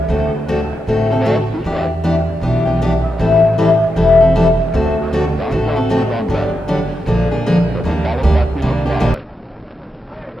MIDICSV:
0, 0, Header, 1, 4, 480
1, 0, Start_track
1, 0, Tempo, 386847
1, 115, Time_signature, 4, 2, 24, 8
1, 11343, End_track
2, 0, Start_track
2, 0, Title_t, "Steel-string acoustic guitar"
2, 0, Program_c, 0, 25
2, 115, Note_on_c, 0, 50, 58
2, 119, Note_on_c, 0, 57, 62
2, 124, Note_on_c, 0, 60, 62
2, 131, Note_on_c, 0, 69, 61
2, 133, Note_on_c, 0, 66, 61
2, 376, Note_off_c, 0, 50, 0
2, 378, Note_off_c, 0, 57, 0
2, 381, Note_off_c, 0, 60, 0
2, 384, Note_off_c, 0, 69, 0
2, 385, Note_off_c, 0, 66, 0
2, 601, Note_on_c, 0, 50, 83
2, 604, Note_on_c, 0, 57, 73
2, 606, Note_on_c, 0, 60, 82
2, 607, Note_on_c, 0, 66, 82
2, 609, Note_on_c, 0, 69, 78
2, 736, Note_off_c, 0, 50, 0
2, 738, Note_off_c, 0, 57, 0
2, 739, Note_off_c, 0, 60, 0
2, 740, Note_off_c, 0, 66, 0
2, 740, Note_off_c, 0, 69, 0
2, 1090, Note_on_c, 0, 50, 57
2, 1097, Note_on_c, 0, 57, 66
2, 1097, Note_on_c, 0, 66, 68
2, 1100, Note_on_c, 0, 69, 64
2, 1101, Note_on_c, 0, 60, 62
2, 1344, Note_off_c, 0, 50, 0
2, 1347, Note_off_c, 0, 57, 0
2, 1347, Note_off_c, 0, 66, 0
2, 1349, Note_off_c, 0, 60, 0
2, 1349, Note_off_c, 0, 69, 0
2, 1384, Note_on_c, 0, 69, 59
2, 1397, Note_on_c, 0, 66, 46
2, 1404, Note_on_c, 0, 60, 44
2, 1550, Note_off_c, 0, 60, 0
2, 1552, Note_on_c, 0, 50, 76
2, 1553, Note_off_c, 0, 66, 0
2, 1555, Note_off_c, 0, 69, 0
2, 1558, Note_on_c, 0, 57, 78
2, 1565, Note_on_c, 0, 60, 78
2, 1568, Note_on_c, 0, 66, 79
2, 1568, Note_on_c, 0, 69, 86
2, 1692, Note_off_c, 0, 50, 0
2, 1695, Note_off_c, 0, 57, 0
2, 1699, Note_off_c, 0, 60, 0
2, 1700, Note_off_c, 0, 66, 0
2, 1700, Note_off_c, 0, 69, 0
2, 2048, Note_on_c, 0, 52, 62
2, 2058, Note_on_c, 0, 59, 65
2, 2061, Note_on_c, 0, 62, 57
2, 2064, Note_on_c, 0, 67, 70
2, 2303, Note_off_c, 0, 52, 0
2, 2308, Note_off_c, 0, 59, 0
2, 2310, Note_off_c, 0, 62, 0
2, 2311, Note_off_c, 0, 67, 0
2, 2527, Note_on_c, 0, 52, 74
2, 2530, Note_on_c, 0, 59, 77
2, 2536, Note_on_c, 0, 62, 87
2, 2542, Note_on_c, 0, 67, 82
2, 2660, Note_off_c, 0, 52, 0
2, 2662, Note_off_c, 0, 59, 0
2, 2664, Note_off_c, 0, 62, 0
2, 2667, Note_off_c, 0, 67, 0
2, 3007, Note_on_c, 0, 52, 61
2, 3015, Note_on_c, 0, 59, 68
2, 3017, Note_on_c, 0, 67, 68
2, 3019, Note_on_c, 0, 62, 69
2, 3263, Note_off_c, 0, 52, 0
2, 3267, Note_off_c, 0, 59, 0
2, 3268, Note_off_c, 0, 67, 0
2, 3269, Note_off_c, 0, 62, 0
2, 3294, Note_on_c, 0, 67, 61
2, 3309, Note_on_c, 0, 62, 48
2, 3316, Note_on_c, 0, 59, 51
2, 3470, Note_off_c, 0, 67, 0
2, 3477, Note_off_c, 0, 62, 0
2, 3481, Note_off_c, 0, 59, 0
2, 3494, Note_on_c, 0, 52, 85
2, 3500, Note_on_c, 0, 59, 84
2, 3503, Note_on_c, 0, 62, 86
2, 3505, Note_on_c, 0, 67, 94
2, 3624, Note_off_c, 0, 52, 0
2, 3627, Note_off_c, 0, 59, 0
2, 3629, Note_off_c, 0, 62, 0
2, 3629, Note_off_c, 0, 67, 0
2, 3962, Note_on_c, 0, 52, 63
2, 3969, Note_on_c, 0, 55, 61
2, 3973, Note_on_c, 0, 60, 63
2, 3979, Note_on_c, 0, 64, 62
2, 3979, Note_on_c, 0, 69, 67
2, 4221, Note_off_c, 0, 52, 0
2, 4224, Note_off_c, 0, 55, 0
2, 4226, Note_off_c, 0, 60, 0
2, 4229, Note_off_c, 0, 64, 0
2, 4229, Note_off_c, 0, 69, 0
2, 4442, Note_on_c, 0, 52, 85
2, 4449, Note_on_c, 0, 55, 82
2, 4449, Note_on_c, 0, 60, 76
2, 4452, Note_on_c, 0, 64, 84
2, 4452, Note_on_c, 0, 69, 87
2, 4578, Note_off_c, 0, 52, 0
2, 4582, Note_off_c, 0, 55, 0
2, 4582, Note_off_c, 0, 60, 0
2, 4583, Note_off_c, 0, 64, 0
2, 4583, Note_off_c, 0, 69, 0
2, 4916, Note_on_c, 0, 52, 68
2, 4919, Note_on_c, 0, 60, 67
2, 4921, Note_on_c, 0, 55, 68
2, 4926, Note_on_c, 0, 64, 74
2, 4929, Note_on_c, 0, 69, 67
2, 5178, Note_off_c, 0, 52, 0
2, 5180, Note_off_c, 0, 55, 0
2, 5180, Note_off_c, 0, 60, 0
2, 5183, Note_off_c, 0, 64, 0
2, 5184, Note_off_c, 0, 69, 0
2, 5218, Note_on_c, 0, 69, 56
2, 5231, Note_on_c, 0, 64, 47
2, 5241, Note_on_c, 0, 60, 44
2, 5390, Note_off_c, 0, 60, 0
2, 5392, Note_off_c, 0, 69, 0
2, 5399, Note_off_c, 0, 64, 0
2, 5403, Note_on_c, 0, 52, 80
2, 5405, Note_on_c, 0, 60, 82
2, 5408, Note_on_c, 0, 55, 83
2, 5416, Note_on_c, 0, 64, 79
2, 5417, Note_on_c, 0, 69, 95
2, 5539, Note_off_c, 0, 52, 0
2, 5540, Note_off_c, 0, 60, 0
2, 5541, Note_off_c, 0, 55, 0
2, 5545, Note_off_c, 0, 64, 0
2, 5546, Note_off_c, 0, 69, 0
2, 5882, Note_on_c, 0, 50, 59
2, 5884, Note_on_c, 0, 60, 72
2, 5886, Note_on_c, 0, 57, 65
2, 5890, Note_on_c, 0, 66, 73
2, 5894, Note_on_c, 0, 69, 67
2, 6141, Note_off_c, 0, 50, 0
2, 6142, Note_off_c, 0, 60, 0
2, 6143, Note_off_c, 0, 57, 0
2, 6145, Note_off_c, 0, 66, 0
2, 6147, Note_off_c, 0, 69, 0
2, 6361, Note_on_c, 0, 50, 83
2, 6369, Note_on_c, 0, 57, 85
2, 6371, Note_on_c, 0, 60, 80
2, 6374, Note_on_c, 0, 69, 85
2, 6376, Note_on_c, 0, 66, 85
2, 6498, Note_off_c, 0, 50, 0
2, 6502, Note_off_c, 0, 57, 0
2, 6503, Note_off_c, 0, 60, 0
2, 6504, Note_off_c, 0, 69, 0
2, 6506, Note_off_c, 0, 66, 0
2, 6839, Note_on_c, 0, 50, 60
2, 6846, Note_on_c, 0, 57, 69
2, 6851, Note_on_c, 0, 60, 64
2, 6851, Note_on_c, 0, 66, 67
2, 6857, Note_on_c, 0, 69, 75
2, 7100, Note_off_c, 0, 50, 0
2, 7103, Note_off_c, 0, 57, 0
2, 7106, Note_off_c, 0, 60, 0
2, 7106, Note_off_c, 0, 66, 0
2, 7109, Note_off_c, 0, 69, 0
2, 7145, Note_on_c, 0, 69, 59
2, 7156, Note_on_c, 0, 66, 55
2, 7167, Note_on_c, 0, 60, 47
2, 7316, Note_off_c, 0, 66, 0
2, 7316, Note_off_c, 0, 69, 0
2, 7316, Note_on_c, 0, 50, 84
2, 7317, Note_off_c, 0, 60, 0
2, 7323, Note_on_c, 0, 57, 87
2, 7331, Note_on_c, 0, 66, 82
2, 7332, Note_on_c, 0, 60, 86
2, 7338, Note_on_c, 0, 69, 82
2, 7455, Note_off_c, 0, 50, 0
2, 7459, Note_off_c, 0, 57, 0
2, 7463, Note_off_c, 0, 66, 0
2, 7464, Note_off_c, 0, 60, 0
2, 7466, Note_off_c, 0, 69, 0
2, 7810, Note_on_c, 0, 50, 62
2, 7813, Note_on_c, 0, 54, 69
2, 7817, Note_on_c, 0, 59, 61
2, 7820, Note_on_c, 0, 62, 69
2, 7821, Note_on_c, 0, 67, 70
2, 8065, Note_off_c, 0, 50, 0
2, 8067, Note_off_c, 0, 54, 0
2, 8068, Note_off_c, 0, 59, 0
2, 8070, Note_off_c, 0, 62, 0
2, 8070, Note_off_c, 0, 67, 0
2, 8287, Note_on_c, 0, 50, 73
2, 8293, Note_on_c, 0, 54, 82
2, 8295, Note_on_c, 0, 59, 75
2, 8296, Note_on_c, 0, 67, 78
2, 8300, Note_on_c, 0, 62, 85
2, 8421, Note_off_c, 0, 50, 0
2, 8424, Note_off_c, 0, 54, 0
2, 8424, Note_off_c, 0, 59, 0
2, 8425, Note_off_c, 0, 67, 0
2, 8427, Note_off_c, 0, 62, 0
2, 8774, Note_on_c, 0, 50, 63
2, 8774, Note_on_c, 0, 58, 66
2, 8776, Note_on_c, 0, 53, 65
2, 8784, Note_on_c, 0, 62, 67
2, 8787, Note_on_c, 0, 68, 69
2, 9026, Note_off_c, 0, 58, 0
2, 9027, Note_off_c, 0, 50, 0
2, 9028, Note_off_c, 0, 53, 0
2, 9032, Note_off_c, 0, 62, 0
2, 9033, Note_off_c, 0, 68, 0
2, 9076, Note_on_c, 0, 68, 56
2, 9080, Note_on_c, 0, 62, 50
2, 9098, Note_on_c, 0, 58, 46
2, 9241, Note_off_c, 0, 68, 0
2, 9243, Note_off_c, 0, 62, 0
2, 9246, Note_off_c, 0, 58, 0
2, 9261, Note_on_c, 0, 58, 81
2, 9263, Note_on_c, 0, 53, 88
2, 9265, Note_on_c, 0, 50, 83
2, 9268, Note_on_c, 0, 62, 95
2, 9273, Note_on_c, 0, 68, 96
2, 9387, Note_off_c, 0, 58, 0
2, 9389, Note_off_c, 0, 50, 0
2, 9389, Note_off_c, 0, 53, 0
2, 9391, Note_off_c, 0, 62, 0
2, 9393, Note_off_c, 0, 68, 0
2, 9739, Note_on_c, 0, 51, 54
2, 9742, Note_on_c, 0, 55, 56
2, 9745, Note_on_c, 0, 58, 69
2, 9752, Note_on_c, 0, 62, 67
2, 9753, Note_on_c, 0, 67, 62
2, 9989, Note_off_c, 0, 51, 0
2, 9990, Note_off_c, 0, 55, 0
2, 9992, Note_off_c, 0, 58, 0
2, 9995, Note_off_c, 0, 62, 0
2, 9996, Note_off_c, 0, 67, 0
2, 10213, Note_on_c, 0, 51, 75
2, 10216, Note_on_c, 0, 58, 82
2, 10218, Note_on_c, 0, 55, 80
2, 10220, Note_on_c, 0, 62, 92
2, 10224, Note_on_c, 0, 67, 82
2, 10343, Note_off_c, 0, 51, 0
2, 10344, Note_off_c, 0, 58, 0
2, 10345, Note_off_c, 0, 55, 0
2, 10347, Note_off_c, 0, 62, 0
2, 10348, Note_off_c, 0, 67, 0
2, 10695, Note_on_c, 0, 55, 67
2, 10698, Note_on_c, 0, 51, 60
2, 10699, Note_on_c, 0, 58, 67
2, 10700, Note_on_c, 0, 67, 68
2, 10703, Note_on_c, 0, 62, 70
2, 10946, Note_off_c, 0, 55, 0
2, 10948, Note_off_c, 0, 51, 0
2, 10948, Note_off_c, 0, 58, 0
2, 10949, Note_off_c, 0, 67, 0
2, 10950, Note_off_c, 0, 62, 0
2, 10989, Note_on_c, 0, 67, 62
2, 11000, Note_on_c, 0, 62, 49
2, 11003, Note_on_c, 0, 58, 51
2, 11157, Note_off_c, 0, 67, 0
2, 11161, Note_off_c, 0, 58, 0
2, 11162, Note_off_c, 0, 62, 0
2, 11167, Note_on_c, 0, 51, 82
2, 11174, Note_on_c, 0, 55, 87
2, 11176, Note_on_c, 0, 58, 88
2, 11179, Note_on_c, 0, 62, 92
2, 11181, Note_on_c, 0, 67, 86
2, 11299, Note_off_c, 0, 51, 0
2, 11303, Note_off_c, 0, 55, 0
2, 11304, Note_off_c, 0, 58, 0
2, 11305, Note_off_c, 0, 62, 0
2, 11307, Note_off_c, 0, 67, 0
2, 11343, End_track
3, 0, Start_track
3, 0, Title_t, "Upright bass"
3, 0, Program_c, 1, 32
3, 104, Note_on_c, 1, 38, 85
3, 877, Note_off_c, 1, 38, 0
3, 1079, Note_on_c, 1, 33, 78
3, 1847, Note_off_c, 1, 33, 0
3, 2039, Note_on_c, 1, 40, 84
3, 2806, Note_off_c, 1, 40, 0
3, 2995, Note_on_c, 1, 35, 78
3, 3764, Note_off_c, 1, 35, 0
3, 3962, Note_on_c, 1, 33, 84
3, 4729, Note_off_c, 1, 33, 0
3, 4913, Note_on_c, 1, 28, 80
3, 5683, Note_off_c, 1, 28, 0
3, 5876, Note_on_c, 1, 38, 90
3, 6645, Note_off_c, 1, 38, 0
3, 6829, Note_on_c, 1, 33, 74
3, 7601, Note_off_c, 1, 33, 0
3, 7796, Note_on_c, 1, 31, 85
3, 8565, Note_off_c, 1, 31, 0
3, 8762, Note_on_c, 1, 34, 84
3, 9528, Note_off_c, 1, 34, 0
3, 9724, Note_on_c, 1, 39, 83
3, 10186, Note_off_c, 1, 39, 0
3, 10214, Note_on_c, 1, 38, 85
3, 10482, Note_off_c, 1, 38, 0
3, 10697, Note_on_c, 1, 36, 77
3, 11152, Note_off_c, 1, 36, 0
3, 11174, Note_on_c, 1, 34, 86
3, 11343, Note_off_c, 1, 34, 0
3, 11343, End_track
4, 0, Start_track
4, 0, Title_t, "Muted upright bass strokes"
4, 10502, Note_on_c, 9, 29, 34
4, 10626, Note_off_c, 9, 29, 0
4, 11343, End_track
0, 0, End_of_file